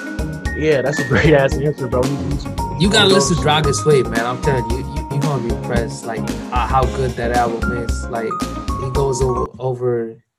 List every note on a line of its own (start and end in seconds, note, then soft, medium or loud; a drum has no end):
0.00 0.19 G#3 medium
0.00 0.18 C#4 medium
0.00 0.18 D#4 medium
0.00 0.19 C5 medium
0.00 0.47 F#6 medium
0.07 0.13 D#4 medium
0.07 closed hi-hat soft
0.19 0.37 D#2 loud
0.19 0.72 F#3 medium
0.19 0.72 C#4 medium
0.19 0.72 D#4 medium
0.19 0.27 D#4 medium
0.19 0.72 A#4 medium
0.19 kick medium
0.19 closed hi-hat medium
0.33 closed hi-hat soft
0.45 0.64 D#2 loud
0.45 0.53 C#4 medium
0.45 0.94 A#6 loud
0.45 kick loud
0.45 closed hi-hat loud
0.72 0.80 D#4 medium
0.72 closed hi-hat medium
0.86 0.95 D#3 medium
0.86 1.10 F#3 medium
0.86 1.10 C#4 medium
0.86 1.10 D#4 medium
0.86 1.10 A#4 medium
0.86 muted clean electric guitar stroke soft
0.86 closed hi-hat medium
0.93 0.99 A6 medium
0.98 1.06 C#4 medium
0.98 2.28 A#6 loud
0.98 snare loud
0.98 clap medium
1.12 1.21 D#2 loud
1.12 muted clean electric guitar stroke soft
1.12 closed hi-hat soft
1.25 1.44 D#3 loud
1.25 1.57 F#3 medium
1.25 1.57 C#4 medium
1.25 1.57 D#4 medium
1.25 1.57 A#4 medium
1.25 kick loud
1.25 closed hi-hat medium
1.39 1.46 C#4 medium
1.39 closed hi-hat soft
1.51 1.70 D#3 medium
1.51 1.59 A#3 medium
1.51 kick loud
1.51 closed hi-hat medium
1.66 muted clean electric guitar stroke soft
1.66 closed hi-hat soft
1.78 1.86 F#3 medium
1.78 1.86 C#4 medium
1.78 1.87 D#4 medium
1.78 1.87 A#4 medium
1.78 closed hi-hat medium
1.92 2.01 D#2 medium
1.92 2.31 F#3 medium
1.92 1.99 G#3 medium
1.92 2.31 C#4 medium
1.92 2.31 D#4 medium
1.92 2.31 F4 medium
1.92 closed hi-hat soft
2.04 2.13 A#3 medium
2.04 snare loud
2.04 clap medium
2.19 2.28 F2 medium
2.31 2.41 F#1 loud
2.31 muted clean electric guitar stroke soft
2.31 kick loud
2.31 closed hi-hat medium
2.45 2.54 G1 medium
2.45 2.52 C#4 medium
2.45 closed hi-hat soft
2.58 2.76 G#1 loud
2.58 2.82 F#3 medium
2.58 2.66 G#3 medium
2.58 2.82 C4 medium
2.58 2.82 F4 medium
2.58 2.82 A#4 medium
2.58 3.13 A#5 medium
2.58 kick medium
2.58 closed hi-hat loud
2.72 muted clean electric guitar stroke soft
2.84 2.92 C4 medium
2.84 kick medium
2.84 closed hi-hat medium
2.98 3.07 G#2 medium
2.98 3.22 F#3 medium
2.98 3.22 C4 medium
2.98 3.22 F4 medium
2.98 3.22 A#4 medium
2.98 closed hi-hat medium
3.10 3.66 C#6 loud
3.10 muted clean electric guitar stroke soft
3.10 snare loud
3.10 clap medium
3.25 3.39 G#1 medium
3.25 closed hi-hat soft
3.37 3.56 G#2 medium
3.37 3.69 F#3 medium
3.37 3.69 C4 medium
3.37 3.45 C4 medium
3.37 3.70 F4 medium
3.37 3.70 A#4 medium
3.37 kick loud
3.37 closed hi-hat medium
3.51 3.58 D#4 medium
3.51 closed hi-hat soft
3.64 3.83 G#2 medium
3.64 4.47 D#6 loud
3.64 kick loud
3.64 closed hi-hat medium
3.78 3.85 D#4 medium
3.90 3.99 F#3 medium
3.90 3.99 C4 medium
3.90 3.99 F4 medium
3.90 3.99 C5 medium
3.90 muted clean electric guitar stroke soft
3.90 closed hi-hat medium
4.04 4.13 A#1 medium
4.04 4.43 F#3 medium
4.04 4.44 C4 medium
4.04 4.12 C4 medium
4.04 4.44 F4 medium
4.04 4.44 A#4 medium
4.04 closed hi-hat soft
4.16 muted clean electric guitar stroke soft
4.16 snare loud
4.16 clap medium
4.31 4.38 D#4 medium
4.43 4.62 C2 medium
4.43 4.52 D#4 medium
4.43 6.26 A#5 medium
4.43 kick medium
4.43 closed hi-hat medium
4.57 closed hi-hat soft
4.70 4.89 C#2 loud
4.70 4.94 G#3 medium
4.70 4.94 C#4 medium
4.70 4.78 C#4 medium
4.70 4.94 F4 medium
4.70 4.94 A#4 medium
4.70 kick loud
4.70 closed hi-hat loud
4.84 closed hi-hat soft
4.96 5.05 D#4 medium
4.96 kick medium
4.96 closed hi-hat medium
5.10 5.20 C#3 loud
5.10 5.34 G#3 medium
5.10 5.34 C#4 medium
5.10 5.34 F4 medium
5.10 5.35 A#4 medium
5.10 muted clean electric guitar stroke soft
5.10 closed hi-hat medium
5.23 5.31 C#4 medium
5.23 snare loud
5.23 clap medium
5.37 5.46 C#2 medium
5.37 muted clean electric guitar stroke soft
5.49 5.68 C#3 loud
5.49 5.82 G#3 medium
5.49 5.82 C#4 medium
5.49 5.82 F4 medium
5.49 5.82 C5 medium
5.49 kick loud
5.49 closed hi-hat medium
5.64 5.71 C#4 medium
5.64 closed hi-hat medium
5.76 5.95 C#3 loud
5.76 5.84 A#3 medium
5.76 kick loud
5.76 closed hi-hat medium
5.90 muted clean electric guitar stroke soft
5.90 closed hi-hat soft
6.02 6.11 G#3 medium
6.02 6.11 C#4 medium
6.02 6.11 F4 medium
6.02 6.11 A#4 loud
6.02 closed hi-hat medium
6.17 6.26 C#2 medium
6.17 6.56 G#3 medium
6.17 6.24 G#3 medium
6.17 6.56 C#4 medium
6.17 6.56 F4 medium
6.17 6.23 G#4 medium
6.17 closed hi-hat soft
6.24 6.59 A#4 loud
6.28 6.39 G#1 medium
6.28 6.37 A#3 medium
6.28 snare loud
6.28 clap medium
6.44 closed hi-hat soft
6.56 6.66 B1 medium
6.56 muted clean electric guitar stroke soft
6.56 kick medium
6.56 open hi-hat medium
6.70 6.79 C2 medium
6.70 6.77 C#4 medium
6.70 kick medium
6.70 closed hi-hat soft
6.82 7.11 C#2 medium
6.82 7.06 G#3 medium
6.82 7.06 C#4 medium
6.82 6.90 C#4 medium
6.82 7.06 F4 medium
6.82 7.07 C5 loud
6.82 kick loud
6.82 crash loud
7.09 muted clean electric guitar stroke soft
7.09 closed hi-hat medium
7.23 7.42 C2 loud
7.23 7.47 G#3 medium
7.23 7.30 A#3 medium
7.23 7.47 C#4 medium
7.23 7.47 F4 medium
7.23 7.47 C5 medium
7.35 snare loud
7.35 clap medium
7.35 closed hi-hat medium
7.50 7.57 C4 medium
7.62 7.81 C#2 medium
7.62 7.86 G#3 medium
7.62 7.86 C#4 medium
7.62 7.86 F4 medium
7.62 7.86 C5 medium
7.62 8.32 F6 loud
7.62 muted clean electric guitar stroke medium
7.62 kick loud
7.62 closed hi-hat medium
7.76 7.83 C#4 medium
7.89 8.07 C2 loud
7.89 kick loud
7.89 closed hi-hat medium
8.03 8.26 G#3 medium
8.03 8.26 C#4 medium
8.03 8.27 F4 medium
8.03 8.27 C5 medium
8.15 8.23 D#4 medium
8.15 closed hi-hat medium
8.31 8.70 D#6 loud
8.41 8.60 A#1 medium
8.41 8.74 G#3 medium
8.41 8.74 C#4 medium
8.41 8.74 F4 medium
8.41 8.74 C5 medium
8.41 snare loud
8.41 clap medium
8.41 closed hi-hat medium
8.56 8.63 D#4 medium
8.68 8.87 G1 medium
8.68 8.96 C#6 medium
8.68 muted clean electric guitar stroke soft
8.68 kick loud
8.68 closed hi-hat medium
8.82 8.89 C#4 medium
8.94 9.05 G#1 loud
8.94 9.19 G#3 medium
8.94 9.03 C4 medium
8.94 9.19 D#4 medium
8.94 9.19 F#4 medium
8.94 9.19 C5 medium
8.94 9.30 A#5 medium
8.94 kick loud
8.94 closed hi-hat loud
9.21 9.29 A#3 medium
9.21 kick loud
9.21 closed hi-hat medium
9.29 9.36 C#6 medium
9.35 9.44 C2 medium
9.35 9.46 G#3 medium
9.35 9.46 D#4 medium
9.35 9.46 F#4 medium
9.35 9.46 C5 medium
9.35 9.46 C6 medium
9.35 muted clean electric guitar stroke soft